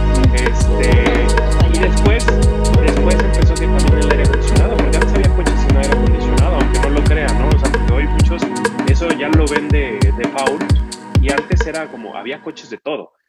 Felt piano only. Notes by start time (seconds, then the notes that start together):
Already playing: G#3 F#4 A#4 B4
0.67 G#3 F#4 A#4
0.71 B4
0.88 G#3 F#4
0.93 A#4 B4
2.26 G#3 F#4 A#4 B4
2.69 G#3 F#4
2.75 A#4 B4
3.83 G#3 F#4
3.89 A#4 B4
4.52 G#3 F#4
4.57 A#4 B4
5.90 G#3 F#4 A#4 B4